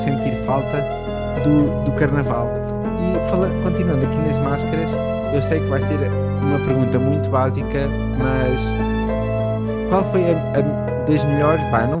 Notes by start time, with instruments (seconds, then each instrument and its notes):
Already playing: double bass section A1, felt piano A3 A4 C5, violin section F5
0.18 felt piano A4, violin section E5
0.47 double bass section E1, felt piano G#3, violin section E5
0.77 felt piano G#4
0.91 violin section F5
1.07 felt piano G#3
1.35 felt piano B4, violin section E5
1.66 felt piano G#3, violin section B4
1.96 felt piano G#4
2.25 felt piano G#3
2.55 felt piano G#4
2.85 double bass section F1, felt piano A3, violin section E5
3.14 felt piano C5
3.44 felt piano A3, violin section D5
3.74 felt piano A4
4.04 felt piano A3, violin section E5
4.33 felt piano A4
4.48 violin section F5
4.63 felt piano A3
4.92 felt piano C5, violin section E5
5.23 double bass section G1, felt piano G3
5.52 felt piano G4, violin section D5
5.82 felt piano G3
6.12 felt piano G4, violin section C5
6.42 felt piano G3, violin section G5
6.71 felt piano C4, violin section E5
7.01 felt piano G4
7.31 felt piano G3
7.60 double bass section A1, felt piano A3, violin section D5
7.90 felt piano A4
8.20 felt piano A3, violin section G5
8.50 felt piano A4
8.79 felt piano A3, violin section A5
9.09 felt piano C5, violin section E5
9.39 felt piano A3
9.68 felt piano A4, violin section D5
9.98 double bass section E1, felt piano G#3, violin section E5
10.28 felt piano G#4
10.58 felt piano G#3
10.88 felt piano B4
11.16 felt piano G#3, violin section G#5
11.47 felt piano G#4
11.77 felt piano G#3